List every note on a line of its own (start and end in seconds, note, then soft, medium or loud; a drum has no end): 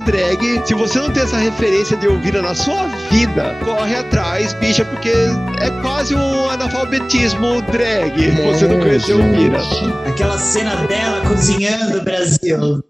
0.06 1.06 D2 medium
0.06 0.38 A2 medium
0.06 0.39 D3 medium
0.06 0.40 A3 medium
0.06 0.41 F#4 medium
0.06 1.05 D5 medium
0.06 0.74 D6 medium
0.06 bodhran medium
0.24 bodhran medium
0.40 0.57 A2 medium
0.40 0.56 D3 medium
0.40 0.56 A3 medium
0.40 0.55 F#4 medium
0.40 bodhran medium
0.56 0.91 A2 medium
0.56 0.91 D3 medium
0.56 0.90 A3 medium
0.56 0.89 F#4 medium
0.56 bodhran medium
0.74 bodhran medium
0.90 1.06 D3 soft
0.90 1.07 A3 soft
0.90 1.07 F#4 medium
0.90 bodhran medium
1.05 2.07 D2 medium
1.05 1.24 A2 medium
1.05 1.25 D3 medium
1.05 1.23 A3 medium
1.05 1.22 F#4 medium
1.05 1.09 E5 loud
1.05 1.27 D6 medium
1.05 bodhran medium
1.09 1.26 D5 loud
1.23 1.41 D3 soft
1.23 1.42 A3 soft
1.23 1.41 F#4 medium
1.23 1.33 B4 medium
1.23 1.43 B5 medium
1.23 bodhran soft
1.33 1.38 C#5 medium
1.38 1.58 A2 medium
1.38 1.43 B4 medium
1.38 1.60 A5 medium
1.38 bodhran medium
1.42 1.58 D3 medium
1.42 1.57 A3 medium
1.42 1.57 F#4 medium
1.42 1.58 A4 medium
1.58 1.73 A2 medium
1.58 1.74 D3 medium
1.58 1.74 A3 medium
1.58 1.75 F#4 medium
1.58 1.75 C#5 medium
1.58 1.65 E6 medium
1.58 bodhran medium
1.64 1.94 C#6 medium
1.74 1.92 A2 medium
1.74 1.92 D3 medium
1.74 1.92 A3 medium
1.74 1.90 F#4 medium
1.74 1.92 B4 medium
1.74 bodhran soft
1.91 2.08 D3 soft
1.91 2.09 A3 soft
1.91 2.09 F#4 medium
1.91 2.09 A4 medium
1.91 2.09 A5 medium
1.91 bodhran medium
2.08 3.09 E2 medium
2.08 2.25 G2 medium
2.08 2.26 E3 medium
2.08 2.25 B3 medium
2.08 3.06 G4 medium
2.08 2.24 G4 medium
2.08 2.45 G5 medium
2.08 bodhran medium
2.25 2.42 E3 soft
2.25 2.43 B3 soft
2.25 2.42 G4 medium
2.25 bodhran soft
2.42 2.60 G2 medium
2.42 2.59 E3 medium
2.42 2.58 B3 medium
2.42 2.58 G4 medium
2.42 bodhran medium
2.59 2.75 G2 medium
2.59 2.75 E3 medium
2.59 2.76 B3 medium
2.59 2.76 G4 medium
2.59 bodhran medium
2.76 2.93 G2 medium
2.76 2.94 E3 medium
2.76 2.93 B3 medium
2.76 2.91 G4 medium
2.76 bodhran soft
2.93 3.09 E3 soft
2.93 3.10 B3 soft
2.93 3.10 G4 medium
2.93 bodhran medium
3.06 3.27 A2 medium
3.06 3.27 D3 medium
3.06 3.27 A3 medium
3.06 3.27 A4 loud
3.06 3.10 B4 loud
3.06 3.29 A5 loud
3.06 bodhran medium
3.11 4.10 D2 medium
3.11 3.25 F#4 medium
3.26 3.43 D3 soft
3.26 3.44 A3 soft
3.26 3.44 F#4 medium
3.26 3.44 G4 loud
3.26 3.46 G5 medium
3.26 bodhran soft
3.43 3.61 A2 medium
3.43 3.61 D3 medium
3.43 3.60 A3 medium
3.43 3.61 F#4 medium
3.43 3.60 F#4 medium
3.43 3.63 F#5 medium
3.43 bodhran medium
3.61 3.77 A2 medium
3.61 3.77 D3 medium
3.61 3.78 A3 medium
3.61 3.78 F#4 medium
3.61 3.78 A4 loud
3.61 3.80 A5 medium
3.61 bodhran medium
3.78 3.95 A2 medium
3.78 3.95 D3 medium
3.78 3.95 A3 medium
3.78 3.93 F#4 medium
3.78 3.95 G4 medium
3.78 3.97 G5 medium
3.78 bodhran soft
3.95 4.12 D3 soft
3.95 4.13 A3 soft
3.95 4.12 F#4 soft
3.95 4.12 F#4 medium
3.95 4.12 F#5 medium
3.95 bodhran medium
4.11 5.12 A1 medium
4.11 4.29 A2 medium
4.11 4.29 F#3 medium
4.11 4.28 C#4 medium
4.11 5.14 E4 medium
4.11 4.26 E4 medium
4.11 4.48 E5 medium
4.11 bodhran medium
4.28 4.44 F#3 soft
4.28 4.45 C#4 soft
4.28 4.45 E4 soft
4.28 bodhran soft
4.44 4.62 A2 medium
4.44 4.61 F#3 medium
4.44 4.61 C#4 medium
4.44 4.60 E4 medium
4.44 bodhran medium
4.61 4.77 A2 medium
4.61 4.77 F#3 medium
4.61 4.78 C#4 medium
4.61 4.79 E4 medium
4.61 bodhran medium
4.78 4.96 A2 medium
4.78 4.96 F#3 medium
4.78 4.96 C#4 medium
4.78 4.94 E4 medium
4.78 bodhran soft
4.96 5.13 F#3 soft
4.96 5.13 C#4 soft
4.96 5.13 E4 soft
4.96 bodhran medium
5.12 6.13 B1 medium
5.12 5.30 B2 medium
5.12 5.30 D3 medium
5.12 5.30 B3 medium
5.12 5.28 F#4 medium
5.12 5.26 E5 medium
5.12 5.32 E6 medium
5.12 bodhran medium
5.26 5.47 F#4 medium
5.26 5.31 F#5 medium
5.31 5.46 D3 soft
5.31 5.47 B3 soft
5.31 5.49 D5 medium
5.31 5.48 D6 medium
5.31 bodhran soft
5.46 5.64 B2 medium
5.46 5.64 D3 medium
5.46 5.63 B3 medium
5.46 5.63 F#4 medium
5.46 5.62 C#5 medium
5.46 5.64 C#6 medium
5.46 bodhran medium
5.62 5.80 D3 medium
5.62 5.81 B3 medium
5.62 5.81 F#4 medium
5.62 5.78 E5 loud
5.62 5.65 F#5 loud
5.62 5.83 E6 medium
5.62 bodhran medium
5.66 5.79 B2 medium
5.78 5.98 B2 medium
5.78 5.98 D3 medium
5.78 5.82 F#5 medium
5.78 5.98 D6 medium
5.78 bodhran soft
5.82 5.98 B3 medium
5.82 5.96 F#4 medium
5.82 6.12 D5 medium
5.98 6.14 D3 soft
5.98 6.14 B3 soft
5.98 6.15 F#4 medium
5.98 bodhran medium
6.12 7.15 E2 medium
6.12 6.32 B2 medium
6.12 6.32 E3 medium
6.12 6.32 B3 medium
6.12 6.30 G4 medium
6.12 6.16 F#5 loud
6.12 6.34 E6 medium
6.12 bodhran medium
6.16 6.33 E5 loud
6.32 6.48 E3 soft
6.32 6.49 B3 soft
6.32 6.49 G4 medium
6.32 6.47 C#5 medium
6.32 6.49 C#6 medium
6.32 bodhran soft
6.47 6.66 B2 medium
6.47 6.66 E3 medium
6.47 6.65 B3 medium
6.47 6.64 B4 medium
6.47 6.50 E5 medium
6.47 6.68 B5 medium
6.47 bodhran medium
6.51 6.65 G4 medium
6.63 6.82 B2 medium
6.63 6.82 E3 medium
6.63 6.83 B3 medium
6.63 6.83 G4 medium
6.63 6.68 A5 loud
6.63 6.84 F#6 loud
6.63 bodhran medium
6.68 6.84 F#5 loud
6.83 7.00 B2 medium
6.83 7.00 E3 medium
6.83 6.99 B3 medium
6.83 6.98 G4 medium
6.83 7.19 E5 loud
6.83 7.00 E6 medium
6.83 bodhran soft
6.99 7.16 E3 soft
6.99 7.17 B3 soft
6.99 7.17 G4 soft
6.99 bodhran medium
7.11 7.19 B5 medium
7.17 8.17 A1 medium
7.17 7.34 A2 medium
7.17 7.34 E3 medium
7.17 7.33 C#4 medium
7.17 7.32 G4 medium
7.17 7.36 C#5 loud
7.17 7.53 C#6 medium
7.17 bodhran medium
7.34 7.51 E3 soft
7.34 7.51 C#4 soft
7.34 7.51 G4 soft
7.34 7.54 A4 medium
7.34 bodhran soft
7.51 7.68 A2 medium
7.51 7.68 E3 medium
7.51 7.67 C#4 medium
7.51 7.66 G4 medium
7.51 7.70 G4 medium
7.51 7.68 G5 medium
7.51 bodhran medium
7.67 7.83 A2 medium
7.67 7.84 E3 medium
7.67 7.85 C#4 medium
7.67 7.85 G4 medium
7.67 7.87 B4 loud
7.67 7.84 B5 medium
7.67 bodhran medium
7.85 8.02 A2 medium
7.85 8.02 E3 medium
7.85 8.02 C#4 medium
7.85 8.00 G4 medium
7.85 8.03 A4 medium
7.85 8.04 A5 medium
7.85 bodhran soft
8.01 8.19 E3 soft
8.01 8.19 C#4 soft
8.01 8.19 G4 soft
8.01 8.16 G4 medium
8.01 8.20 G5 medium
8.01 bodhran medium
8.16 9.19 D2 medium
8.16 8.36 A2 medium
8.16 8.36 D3 medium
8.16 8.35 A3 medium
8.16 9.18 F#4 medium
8.16 8.20 A4 medium
8.16 8.86 F#5 medium
8.16 bodhran medium
8.20 8.34 F#4 medium
8.35 8.52 D3 soft
8.35 8.53 A3 soft
8.35 8.53 F#4 soft
8.35 bodhran soft
8.52 8.69 A2 medium
8.52 8.69 D3 medium
8.52 8.68 A3 medium
8.52 8.68 F#4 medium
8.52 bodhran medium
8.69 8.85 A2 medium
8.69 8.86 D3 medium
8.69 8.87 A3 medium
8.69 8.86 F#4 medium
8.69 bodhran medium
8.86 9.03 A2 medium
8.86 9.04 D3 medium
8.86 9.04 A3 medium
8.86 9.02 F#4 medium
8.86 bodhran soft
9.03 9.20 D3 soft
9.03 9.20 A3 soft
9.03 9.21 F#4 medium
9.03 bodhran medium
9.18 10.20 D2 medium
9.18 9.38 A2 medium
9.18 9.38 D3 medium
9.18 9.37 A3 loud
9.18 9.37 F#4 loud
9.18 9.21 A4 loud
9.18 9.39 F#5 medium
9.18 bodhran loud
9.22 9.36 F#4 medium
9.37 9.54 D3 soft
9.37 9.54 A3 soft
9.37 9.54 F#4 soft
9.37 9.54 A4 medium
9.37 9.73 A5 medium
9.37 bodhran soft
9.54 9.71 A2 medium
9.54 9.71 D3 medium
9.54 9.71 A3 medium
9.54 9.70 F#4 medium
9.54 9.71 D5 medium
9.54 bodhran medium
9.71 9.87 A2 medium
9.71 9.88 D3 medium
9.71 9.88 A3 medium
9.71 9.88 F#4 medium
9.71 9.88 E5 loud
9.71 9.90 E6 medium
9.71 bodhran medium
9.80 bodhran soft
9.88 10.05 A2 medium
9.88 10.06 D3 medium
9.88 10.05 A3 medium
9.88 10.03 F#4 medium
9.88 10.05 D5 medium
9.88 10.07 D6 medium
9.88 bodhran soft
10.05 10.22 D3 soft
10.05 10.22 A3 medium
10.05 10.22 F#4 soft
10.05 10.22 C#5 medium
10.05 10.17 C#6 medium
10.18 10.38 B5 medium
10.18 10.23 C#6 medium
10.22 11.21 E2 medium
10.22 10.39 G2 medium
10.22 10.39 E3 medium
10.22 10.39 B3 medium
10.22 10.38 G4 medium
10.22 10.39 B4 loud
10.22 bodhran medium
10.39 10.56 E3 medium
10.39 10.56 B3 soft
10.39 10.56 G4 medium
10.39 10.56 A4 medium
10.39 10.57 A5 medium
10.39 bodhran soft
10.56 10.73 G2 medium
10.56 10.73 E3 medium
10.56 10.73 B3 medium
10.56 10.72 G4 medium
10.56 10.71 G5 medium
10.56 bodhran medium
10.72 10.88 G2 medium
10.72 10.89 E3 medium
10.72 10.89 B3 medium
10.72 10.90 G4 medium
10.72 11.23 B4 loud
10.72 10.78 C#6 medium
10.72 bodhran medium
10.77 11.25 B5 medium
10.81 bodhran soft
10.89 11.06 G2 medium
10.89 11.07 E3 medium
10.89 11.06 B3 medium
10.89 11.05 G4 medium
10.89 bodhran soft
11.06 11.24 E3 soft
11.06 11.24 B3 medium
11.06 11.23 G4 medium
11.23 11.59 B1 medium
11.23 11.41 B2 medium
11.23 11.41 D3 medium
11.23 11.40 B3 medium
11.23 11.38 F#4 medium
11.23 11.40 A4 loud
11.23 11.34 A5 medium
11.23 bodhran medium
11.35 11.46 A5 medium
11.40 11.57 D3 soft
11.40 11.58 B3 soft
11.40 11.57 F#4 medium
11.40 11.53 B4 medium
11.40 bodhran soft
11.46 11.58 A5 loud
11.53 11.58 F#5 loud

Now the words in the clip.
drag. Se você não tem essa referência de Elvira na sua vida, corre atrás, bicha, porque é quase um analfabetismo drag. você não É, conheceu gente. Elvira. Aquela cena dela cozinhando o Brasil.